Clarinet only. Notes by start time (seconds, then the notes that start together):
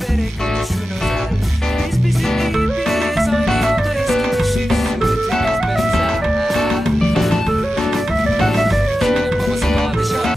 2.54 A4
2.70 C#5
2.86 D5
3.02 D5
3.17 E5
3.32 D5
3.48 F#5
3.63 E5
3.79 D5
3.94 C#5
4.09 B4
5.01 A4
5.16 A4
5.30 F#5
5.45 E5
5.61 F#5
5.76 E5
6.22 D5
7.48 A4
7.64 C#5
7.79 D5
7.95 D5
8.10 E5
8.26 D5
8.41 F#5
8.57 E5
8.72 D5
8.87 C#5
9.02 B4
9.95 A4
10.09 A4
10.25 F#5